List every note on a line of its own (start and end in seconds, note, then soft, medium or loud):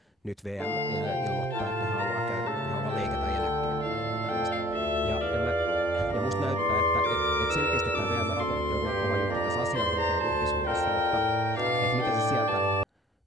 0.55 1.03 A3 soft
0.55 2.40 F4 soft
0.55 2.41 F5 soft
0.55 1.03 F5 medium
0.60 1.08 D3 medium
0.60 1.02 D3 medium
1.05 1.49 C3 medium
1.05 1.55 C3 medium
1.05 1.51 G5 medium
1.52 1.96 A2 medium
1.52 2.00 A2 medium
1.52 2.49 F4 medium
1.52 1.60 A5 medium
1.59 1.68 G5 medium
1.66 2.00 A5 medium
1.99 2.42 A#2 medium
1.99 2.45 A#2 medium
1.99 2.48 A#5 medium
2.41 3.31 A3 medium
2.41 3.33 G4 medium
2.41 3.34 E5 medium
2.45 2.87 C#3 medium
2.45 2.91 C#3 medium
2.45 5.20 A4 medium
2.45 2.91 A5 medium
2.91 3.33 C#2 medium
2.91 3.37 C#2 medium
2.91 3.81 G5 medium
3.33 5.14 A3 medium
3.33 6.07 F4 medium
3.33 6.08 D5 soft
3.38 3.79 D3 medium
3.38 3.83 D3 medium
3.83 4.25 A2 medium
3.83 4.28 A2 medium
3.83 4.30 F5 medium
4.29 4.71 F2 medium
4.29 4.76 F2 medium
4.29 4.51 G5 loud
4.52 4.60 F5 medium
4.73 5.20 D2 medium
4.73 5.17 D2 medium
4.73 5.22 E5 loud
5.19 5.62 E2 medium
5.19 5.68 E2 medium
5.19 6.11 D5 medium
5.19 6.11 F5 medium
5.66 6.08 F2 medium
5.66 6.12 F2 medium
6.07 6.54 A#3 medium
6.07 6.55 D4 medium
6.07 7.89 D5 medium
6.12 6.54 G2 medium
6.12 6.58 G2 medium
6.12 7.07 D5 medium
6.12 6.57 A#5 loud
6.57 7.00 E2 medium
6.57 7.06 E2 medium
6.57 7.06 C6 loud
7.03 7.45 D2 medium
7.03 7.49 D2 medium
7.03 7.95 A#4 medium
7.03 7.51 D6 loud
7.49 7.91 E2 medium
7.49 7.96 E2 medium
7.49 7.96 E6 loud
7.89 8.79 C4 medium
7.89 8.78 D4 medium
7.89 8.80 D5 medium
7.93 8.36 F#2 medium
7.93 8.26 F#2 medium
7.93 8.57 A4 medium
7.93 8.41 D6 loud
8.38 8.80 D2 medium
8.38 8.86 D2 medium
8.38 9.31 C6 loud
8.79 9.26 A#3 medium
8.79 9.27 D4 medium
8.79 11.52 D5 medium
8.84 9.26 G2 medium
8.84 9.29 G2 medium
8.84 9.27 G4 medium
9.29 9.71 F2 medium
9.29 9.76 F2 medium
9.29 9.77 D5 medium
9.29 9.75 A#5 loud
9.74 10.20 E2 medium
9.74 10.17 E2 medium
9.74 10.69 C5 loud
9.74 9.98 C6 loud
10.00 10.21 A#5 loud
10.21 10.63 D2 medium
10.21 10.66 D2 medium
10.21 10.66 A5 loud
10.66 11.07 F2 medium
10.66 11.14 F2 medium
10.66 11.56 A#4 medium
10.66 11.55 G5 loud
11.12 11.57 A2 medium
11.12 11.54 A2 medium
11.54 11.99 B2 medium
11.54 12.05 B2 medium
11.54 12.83 D4 medium
11.54 12.83 D5 medium
11.54 12.83 D5 loud
11.54 12.01 F5 loud
12.02 12.44 A2 medium
12.02 12.47 A2 medium
12.02 12.49 G5 loud
12.48 12.83 G2 medium
12.48 12.83 A5 loud